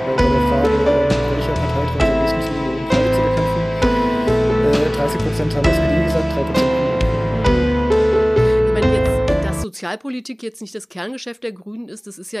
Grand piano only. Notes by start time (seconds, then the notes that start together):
Already playing: F3 C4 D4 E4 C5 E5
0.18 B3 B4
0.64 A3 A4
0.86 D4 D5
2.00 A3 C4 E4 E5
2.90 C4 C5
3.82 A3 B3 C4 B4
4.27 A3 A4
4.50 A3 A4
5.64 F3 D4 E4 E5
6.54 C4 C5
7.44 B3 B4
7.90 A3 A4
8.13 A3 A4
8.36 A3 A4
8.82 C4 C5
9.28 F3 D4 E4 D5